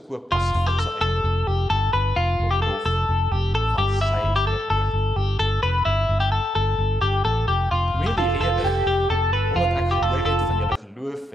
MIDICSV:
0, 0, Header, 1, 4, 480
1, 0, Start_track
1, 0, Tempo, 462606
1, 327, Time_signature, 4, 2, 24, 8
1, 11159, End_track
2, 0, Start_track
2, 0, Title_t, "Clean electric guitar"
2, 0, Program_c, 0, 27
2, 330, Note_on_c, 0, 65, 80
2, 690, Note_off_c, 0, 65, 0
2, 690, Note_on_c, 0, 67, 84
2, 815, Note_off_c, 0, 67, 0
2, 815, Note_on_c, 0, 69, 68
2, 1038, Note_off_c, 0, 69, 0
2, 1050, Note_on_c, 0, 69, 91
2, 1528, Note_off_c, 0, 69, 0
2, 1528, Note_on_c, 0, 67, 66
2, 1760, Note_off_c, 0, 67, 0
2, 1764, Note_on_c, 0, 69, 76
2, 2001, Note_off_c, 0, 69, 0
2, 2006, Note_on_c, 0, 71, 78
2, 2245, Note_on_c, 0, 65, 98
2, 2246, Note_off_c, 0, 71, 0
2, 2584, Note_off_c, 0, 65, 0
2, 2601, Note_on_c, 0, 67, 79
2, 2715, Note_off_c, 0, 67, 0
2, 2719, Note_on_c, 0, 69, 60
2, 2951, Note_off_c, 0, 69, 0
2, 2964, Note_on_c, 0, 69, 78
2, 3442, Note_off_c, 0, 69, 0
2, 3442, Note_on_c, 0, 67, 69
2, 3678, Note_off_c, 0, 67, 0
2, 3682, Note_on_c, 0, 69, 78
2, 3921, Note_off_c, 0, 69, 0
2, 3925, Note_on_c, 0, 67, 82
2, 4160, Note_off_c, 0, 67, 0
2, 4164, Note_on_c, 0, 64, 75
2, 4503, Note_off_c, 0, 64, 0
2, 4522, Note_on_c, 0, 67, 90
2, 4635, Note_off_c, 0, 67, 0
2, 4640, Note_on_c, 0, 69, 67
2, 4866, Note_off_c, 0, 69, 0
2, 4879, Note_on_c, 0, 69, 86
2, 5357, Note_off_c, 0, 69, 0
2, 5357, Note_on_c, 0, 67, 73
2, 5593, Note_off_c, 0, 67, 0
2, 5597, Note_on_c, 0, 69, 74
2, 5835, Note_off_c, 0, 69, 0
2, 5839, Note_on_c, 0, 71, 85
2, 6069, Note_off_c, 0, 71, 0
2, 6073, Note_on_c, 0, 64, 86
2, 6416, Note_off_c, 0, 64, 0
2, 6435, Note_on_c, 0, 67, 73
2, 6551, Note_off_c, 0, 67, 0
2, 6556, Note_on_c, 0, 69, 60
2, 6787, Note_off_c, 0, 69, 0
2, 6800, Note_on_c, 0, 69, 84
2, 7252, Note_off_c, 0, 69, 0
2, 7279, Note_on_c, 0, 67, 76
2, 7516, Note_off_c, 0, 67, 0
2, 7520, Note_on_c, 0, 69, 84
2, 7756, Note_off_c, 0, 69, 0
2, 7760, Note_on_c, 0, 67, 79
2, 7999, Note_off_c, 0, 67, 0
2, 8003, Note_on_c, 0, 65, 76
2, 8366, Note_off_c, 0, 65, 0
2, 8366, Note_on_c, 0, 67, 74
2, 8480, Note_off_c, 0, 67, 0
2, 8484, Note_on_c, 0, 69, 72
2, 8712, Note_off_c, 0, 69, 0
2, 8725, Note_on_c, 0, 69, 87
2, 9175, Note_off_c, 0, 69, 0
2, 9204, Note_on_c, 0, 67, 69
2, 9439, Note_off_c, 0, 67, 0
2, 9444, Note_on_c, 0, 69, 66
2, 9677, Note_off_c, 0, 69, 0
2, 9682, Note_on_c, 0, 71, 73
2, 9919, Note_on_c, 0, 65, 82
2, 9922, Note_off_c, 0, 71, 0
2, 10259, Note_off_c, 0, 65, 0
2, 10283, Note_on_c, 0, 67, 78
2, 10403, Note_off_c, 0, 67, 0
2, 10403, Note_on_c, 0, 69, 71
2, 10628, Note_off_c, 0, 69, 0
2, 10640, Note_on_c, 0, 69, 78
2, 11093, Note_off_c, 0, 69, 0
2, 11120, Note_on_c, 0, 67, 70
2, 11159, Note_off_c, 0, 67, 0
2, 11159, End_track
3, 0, Start_track
3, 0, Title_t, "Clean electric guitar"
3, 0, Program_c, 1, 27
3, 8490, Note_on_c, 1, 65, 72
3, 8963, Note_off_c, 1, 65, 0
3, 8968, Note_on_c, 1, 67, 93
3, 9412, Note_off_c, 1, 67, 0
3, 11159, End_track
4, 0, Start_track
4, 0, Title_t, "Fingered electric bass"
4, 0, Program_c, 2, 33
4, 336, Note_on_c, 2, 29, 80
4, 529, Note_off_c, 2, 29, 0
4, 569, Note_on_c, 2, 29, 94
4, 863, Note_off_c, 2, 29, 0
4, 1051, Note_on_c, 2, 29, 69
4, 1246, Note_off_c, 2, 29, 0
4, 1286, Note_on_c, 2, 29, 83
4, 1483, Note_off_c, 2, 29, 0
4, 1530, Note_on_c, 2, 29, 93
4, 1725, Note_off_c, 2, 29, 0
4, 1768, Note_on_c, 2, 31, 89
4, 1964, Note_off_c, 2, 31, 0
4, 2008, Note_on_c, 2, 31, 84
4, 2204, Note_off_c, 2, 31, 0
4, 2251, Note_on_c, 2, 29, 90
4, 2446, Note_off_c, 2, 29, 0
4, 2486, Note_on_c, 2, 29, 96
4, 2781, Note_off_c, 2, 29, 0
4, 2963, Note_on_c, 2, 29, 79
4, 3161, Note_off_c, 2, 29, 0
4, 3205, Note_on_c, 2, 29, 70
4, 3402, Note_off_c, 2, 29, 0
4, 3441, Note_on_c, 2, 29, 97
4, 3682, Note_off_c, 2, 29, 0
4, 3682, Note_on_c, 2, 33, 103
4, 3880, Note_off_c, 2, 33, 0
4, 3923, Note_on_c, 2, 31, 87
4, 4317, Note_off_c, 2, 31, 0
4, 4398, Note_on_c, 2, 31, 95
4, 4696, Note_off_c, 2, 31, 0
4, 4879, Note_on_c, 2, 31, 86
4, 5078, Note_off_c, 2, 31, 0
4, 5118, Note_on_c, 2, 31, 80
4, 5317, Note_off_c, 2, 31, 0
4, 5357, Note_on_c, 2, 31, 87
4, 5556, Note_off_c, 2, 31, 0
4, 5603, Note_on_c, 2, 31, 90
4, 5800, Note_off_c, 2, 31, 0
4, 5844, Note_on_c, 2, 29, 76
4, 6041, Note_off_c, 2, 29, 0
4, 6083, Note_on_c, 2, 31, 79
4, 6280, Note_off_c, 2, 31, 0
4, 6321, Note_on_c, 2, 31, 87
4, 6617, Note_off_c, 2, 31, 0
4, 6804, Note_on_c, 2, 31, 72
4, 7000, Note_off_c, 2, 31, 0
4, 7039, Note_on_c, 2, 31, 90
4, 7237, Note_off_c, 2, 31, 0
4, 7281, Note_on_c, 2, 31, 92
4, 7478, Note_off_c, 2, 31, 0
4, 7523, Note_on_c, 2, 33, 83
4, 7720, Note_off_c, 2, 33, 0
4, 7761, Note_on_c, 2, 29, 80
4, 7958, Note_off_c, 2, 29, 0
4, 8006, Note_on_c, 2, 29, 79
4, 8201, Note_off_c, 2, 29, 0
4, 8241, Note_on_c, 2, 29, 81
4, 8439, Note_off_c, 2, 29, 0
4, 8480, Note_on_c, 2, 29, 80
4, 8678, Note_off_c, 2, 29, 0
4, 8717, Note_on_c, 2, 29, 81
4, 8916, Note_off_c, 2, 29, 0
4, 8958, Note_on_c, 2, 29, 76
4, 9157, Note_off_c, 2, 29, 0
4, 9198, Note_on_c, 2, 29, 77
4, 9397, Note_off_c, 2, 29, 0
4, 9441, Note_on_c, 2, 29, 90
4, 9681, Note_off_c, 2, 29, 0
4, 9681, Note_on_c, 2, 31, 69
4, 9878, Note_off_c, 2, 31, 0
4, 9918, Note_on_c, 2, 29, 80
4, 10117, Note_off_c, 2, 29, 0
4, 10162, Note_on_c, 2, 29, 83
4, 10359, Note_off_c, 2, 29, 0
4, 10395, Note_on_c, 2, 29, 91
4, 10595, Note_off_c, 2, 29, 0
4, 10636, Note_on_c, 2, 29, 79
4, 10836, Note_off_c, 2, 29, 0
4, 10880, Note_on_c, 2, 29, 83
4, 11078, Note_off_c, 2, 29, 0
4, 11120, Note_on_c, 2, 29, 82
4, 11159, Note_off_c, 2, 29, 0
4, 11159, End_track
0, 0, End_of_file